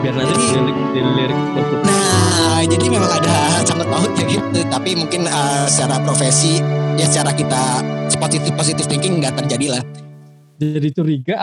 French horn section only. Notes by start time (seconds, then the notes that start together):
Already playing: A3 C#4
1.28 F#3 D4
2.11 E3 E4
2.95 D4
3.86 G3 C#4
4.84 A3 D4